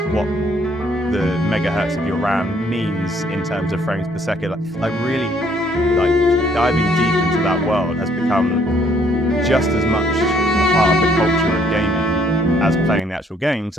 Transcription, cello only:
0.08 G#3
0.64 A3
0.82 B3
1.19 C#4
1.79 D4
1.97 B3
2.38 A3
4.75 C#4
5.41 E4
5.74 F4
6.39 F#4
7.34 E4
7.67 B3
8.65 B3
9.30 D4
9.60 E4
10.22 F#4
11.17 E4
11.47 A3
12.45 B3

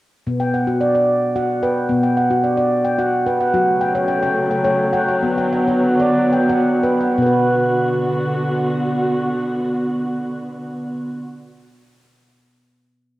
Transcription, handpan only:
0.27 B2 B3
0.40 G5
0.54 F#5
0.67 F#4
0.81 D5
0.95 D5
1.36 F#4 F#5
1.63 B4 G5
1.89 B2 B3
2.03 G5
2.17 F#5
2.30 F#4
2.44 D5
2.57 D5
2.85 G5
2.98 F#4 F#5
3.26 B4 G5
3.40 F#5
3.53 F#3 F#4
3.81 G5
3.95 C#5
4.08 G5
4.22 G5
4.51 G5
4.64 C#5 G5
4.93 F#5 G5
5.09 G5
5.23 B3
5.38 G5
5.53 F#5
5.68 F#4
6.00 D5
6.33 G5
6.49 F#4 F#5
6.83 B4 G5
7.01 F#5
7.18 B2 B3
7.22 B4
7.26 B4

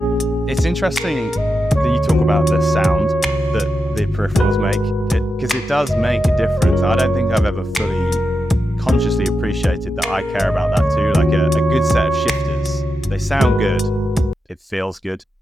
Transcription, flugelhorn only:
0.99 A#4
1.38 D#5
1.75 C#5
2.15 C#5
5.90 D#5
6.27 D#5
6.57 C5
6.65 C#5
7.76 A#4
10.03 A#4
10.41 D#5
10.79 C#5
11.16 C#5

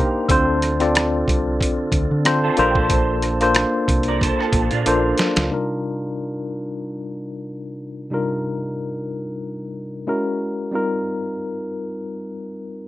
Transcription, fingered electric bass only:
0.30 D2
1.29 C2
1.93 D2
2.11 D3
2.59 A#1
3.89 C2
4.54 A#1
4.72 A#2
4.87 A#1
5.37 C#2

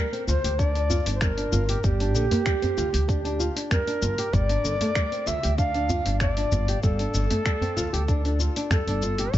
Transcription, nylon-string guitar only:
0.12 C4
0.27 F4
0.44 G4
0.59 D4
0.75 D4
0.90 F4
1.06 D4
1.21 G3
1.37 D4
1.52 F4
1.69 G4
1.84 G3
2.00 D4
2.15 D3
2.31 A#3
2.46 G3
2.62 C4
2.77 F4
2.93 G4
3.08 D4
3.24 D4
3.39 F4
3.56 D4
3.71 G3
3.87 D4
4.02 F4
4.18 G4
4.33 G3
4.49 D4
4.64 D3
4.81 A3
4.95 G3
5.12 C4
5.26 F4
5.43 G4
5.58 D4
5.75 D4
5.90 F4
6.06 D4
6.21 G3
6.37 D4
6.52 F4
6.69 G4
6.83 G3
7.00 D4
7.14 D3
7.31 A3
7.46 G3
7.62 C4
7.76 F4
7.93 G4
8.08 D4
8.25 D4
8.40 F4
8.56 D4
8.71 G3
8.88 D4
9.03 F4
9.19 G4
9.34 G3

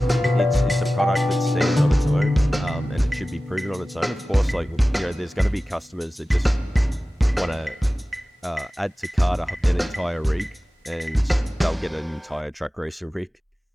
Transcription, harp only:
Already playing: B2 E4
0.09 F4
0.24 B2
0.54 B2
0.70 B2
1.00 B2
1.15 D4
1.61 B3
1.76 D3

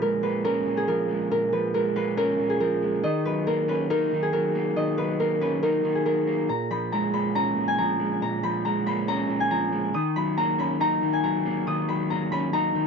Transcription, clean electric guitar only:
Already playing: A#2 F3
0.02 G#3
0.23 A#3
0.45 C#4
0.66 A#2
0.88 F3
1.09 G#3
1.31 A#2
1.53 F3
1.74 G#3
1.96 A#3
2.17 C#4
2.39 A#2
2.60 F3
2.82 G#3
3.04 D#3
3.26 F#3
3.47 A#3
3.68 C#4
3.90 D#4
4.12 D#3
4.33 F#3
4.55 A#3
4.77 D#3
4.98 F#3
5.20 A#3
5.42 C#4
5.63 D#4
5.85 D#3
6.06 F#3
6.27 A#3
6.49 A#2
6.71 F3
6.93 G#3
7.14 A#3
7.35 C#4
7.57 A#2
7.78 F3
8.00 G#3
8.22 A#2
8.44 F3
8.65 G#3
8.86 A#3
9.08 C#4
9.29 A#2
9.51 F3
9.72 G#3
9.94 D#3
10.16 F#3
10.38 A#3
10.59 C#4
10.80 D#4
11.03 D#3
11.24 F#3
11.46 A#3
11.67 D#3
11.89 F#3
12.11 A#3
12.32 C#4
12.54 D#4
12.75 D#3

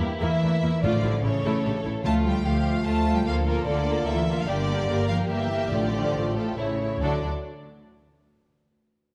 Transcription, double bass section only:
0.01 E2
0.22 E2
0.42 E2
0.62 E2
0.83 A1
1.04 A1
1.23 A1
1.43 A1
1.64 A1
1.85 A1
2.05 D2
2.45 D2
2.85 D2
3.25 D2
3.67 D2
4.07 D2
4.48 G1
4.89 G1
5.30 G1
5.71 A1
6.14 A1
6.58 A1
7.01 D2

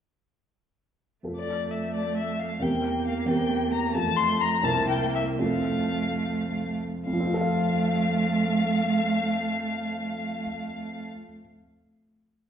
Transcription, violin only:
1.36 D5
1.71 E5
1.94 D5
2.17 E5
2.40 F5
2.62 G5
3.07 F5
3.28 G5
3.73 A#5
3.95 A5
4.16 C6
4.41 A#5
4.64 A5
4.89 G5
5.15 E5
5.40 F5
7.06 F5

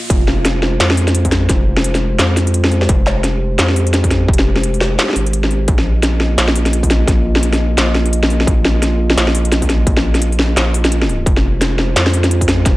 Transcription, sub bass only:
0.10 F1
0.80 F2
1.49 F1
2.19 F2
2.89 F1
3.59 F2
4.28 F1
5.16 G#1
5.68 A#1
6.38 A#1
7.07 A#1
7.78 A#1
8.47 A#1
9.17 A#1
9.87 A#1
10.57 A#1
11.26 F1
11.96 F2
12.66 F1

